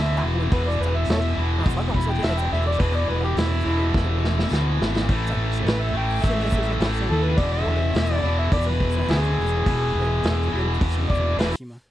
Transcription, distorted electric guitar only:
Already playing: E2 B2 E3
0.51 E2 B2 E3
1.37 E2 B2 E3
2.22 E2 B2 E3
2.79 E2 B2 E3
3.65 E2 B2 E3
4.51 E2 B2 E3
5.08 A2 E3 A3
5.94 A2 E3 A3
6.79 A2 E3 A3
7.36 E2 B2 E3
8.22 E2 B2 E3
9.08 E2 B2 E3
9.65 E2 B2 E3
10.51 E2 B2 E3
11.37 E2 B2 E3

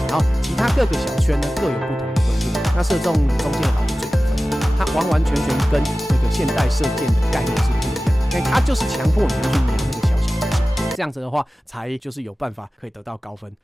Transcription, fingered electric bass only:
0.20 C2
0.93 C2
1.57 C2
2.16 A1
2.90 A1
3.15 A1
3.78 A1
3.89 D2
4.13 D2
4.87 D2
5.12 D2
5.75 D2
5.85 A1
6.10 A1
6.84 A1
7.08 A1
7.71 A1
7.82 C2
8.07 C2
8.80 C2
9.05 C2
9.68 C2
9.79 G1
10.03 A1
10.77 A1

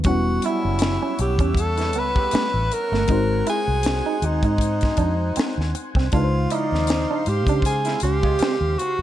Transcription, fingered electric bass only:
0.05 E1
0.65 F#1
1.19 B1
1.39 E2
1.95 C#2
2.33 muted fingered electric bass stroke
2.54 A1
2.92 G1
3.09 G#1
3.68 C2
4.22 D#2
4.43 G#2
4.98 F2
5.37 muted fingered electric bass stroke
5.58 D#2
5.95 C2
6.13 C#2
6.72 D#2
7.27 G#2
7.47 C#3
8.03 C#2
8.61 D#2
8.99 F1

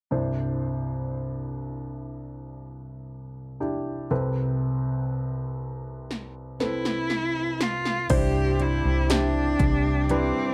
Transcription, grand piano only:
0.11 C2 G2 D4 E4 C5
3.60 D4 E4 G4
4.11 C2 C3 C4 A4 B4
6.60 C4 A4 B4
8.10 G2 D4 E4 C5
9.10 D4 E4 G4
10.11 D4 E4 B4

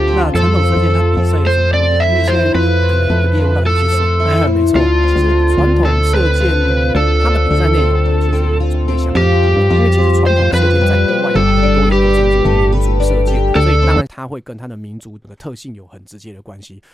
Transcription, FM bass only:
Already playing: D2
0.35 F2
0.76 F2
1.17 F2
2.55 F2
3.10 F2
4.75 D2
5.16 D2
5.58 D2
6.95 D2
7.51 D2
9.15 F2
9.56 G2
9.71 F2
10.53 F2
11.35 G1
12.45 G1
13.55 D2
13.96 E2

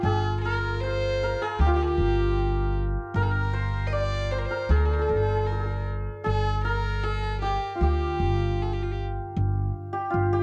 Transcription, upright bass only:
0.03 G1
1.59 D2
1.97 G1
3.14 G1
4.69 D2
5.09 G1
6.26 G1
7.81 D2
8.20 G1
9.37 G1
10.14 G1

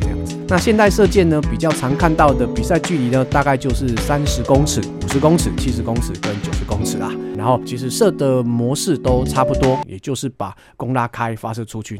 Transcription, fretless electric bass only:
0.02 E2
0.49 F#2
0.59 E2
0.87 E3
1.15 E2
1.44 E3
1.90 E3
2.18 A1
2.28 B1
2.57 B1
3.13 muted fretless electric bass stroke
3.32 A1
3.60 muted fretless electric bass stroke
3.70 F#1
3.98 A1
4.26 D2
4.55 E2
5.02 F#2
5.11 E2
5.40 E3
5.68 E2
5.96 E3
6.43 E3
6.72 E2
9.08 D2
9.54 B1

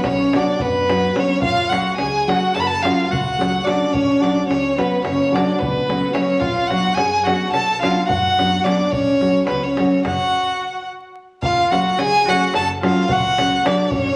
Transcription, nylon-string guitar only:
0.33 F#3 B3 D4 F#4
0.90 F#3 B3 D4 F#4
1.15 F#3 B3 D4 F#4
1.70 F#3 A3 C#4 F#4
2.27 F#3 A3 C#4 F#4
2.83 F#3 A3 C#4 F#4
3.38 F#3 A3 C#4 F#4
3.64 F#3 A3 C#4 F#4
4.20 F#3 A3 C#4 F#4
4.77 F#3 A3 C#4 F#4
5.31 F#3 A3 C#4 F#4
5.88 F#3 A3 C#4 F#4
6.14 F#3 A3 C#4 F#4
6.70 F#3 B3 D4 F#4
7.27 F#3 B3 D4 F#4
7.82 F#3 B3 D4 F#4
8.38 F#3 B3 D4 F#4
8.64 F#3 B3 D4 F#4
9.20 F#3 A3 C#4 F#4
9.78 F#3 A3 C#4 F#4
11.70 F#3 A3 C#4 F#4
12.26 F#3 A3 C#4 F#4
12.82 F#3 A3 C#4 F#4
13.39 F#3 A3 C#4 F#4
13.65 F#3 A3 C#4 F#4

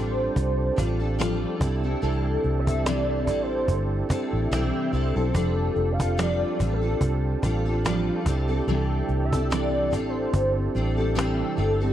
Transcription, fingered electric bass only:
Already playing: A1
0.36 C2
0.78 A1
1.61 C2
2.03 C2
2.44 C2
3.27 A1
3.68 G1
4.10 muted fingered electric bass stroke
4.33 A1
4.51 B1
4.93 C2
5.16 B1
5.35 F1
5.76 F1
6.60 A1
7.01 C2
7.43 A1
8.26 C2
8.67 C2
9.09 C2
9.93 A1
10.34 G1
10.75 A1
11.58 G1

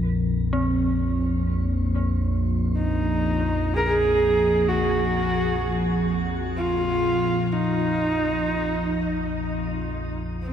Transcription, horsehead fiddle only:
2.76 D#4
3.74 G#4 A#4
3.88 G#4
4.68 F#4
6.57 F4
7.52 D#4
10.43 C4

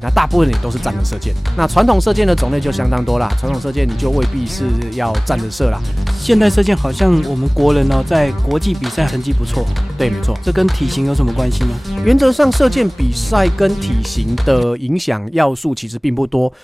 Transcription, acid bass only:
0.08 G2
0.31 G2
0.44 G2
0.54 G3
0.67 F2
0.77 G3
1.00 A#3
1.23 G2
1.36 G2
1.46 A#2
1.59 G3
1.69 A#2
1.92 G2
2.05 A#2
2.15 G2
2.28 G2
2.38 G3
2.51 F2
2.61 G3
2.85 A#3
3.20 G2
3.43 F3
3.54 G3
3.77 G2
3.90 A#2
4.00 G2
4.13 G2
4.23 G3
4.36 F2
4.46 G3
4.69 A#3
5.05 G2
5.28 F3
5.38 G3
5.61 G2
5.74 A#2
5.84 G2
5.97 G2
6.08 G3
6.20 F2
6.31 G3
6.54 A#3
6.90 G2
7.13 F3
7.23 G3
7.46 G2
7.59 A#2
7.69 G2
7.82 G2
7.92 G3
8.05 F2
8.15 G3
8.38 A#3
8.61 G3
8.74 G3
8.97 G3
9.07 F2
9.31 G2
9.43 A#2
9.54 G2
9.66 G2
9.77 G3
10.00 G3
10.23 A#3
10.59 G2
10.69 F2
10.82 F3
10.92 G3
11.15 G2
11.28 A#2
11.38 G2
11.51 G2
11.61 G3
11.84 G3
12.07 A#3
12.43 G2
12.54 F2
12.66 F3
12.77 G3
13.00 G2
13.13 A#2
13.23 G2
13.36 G2
13.46 G3
13.69 G3
13.92 A#3
14.28 G2
14.38 F2
14.51 F3

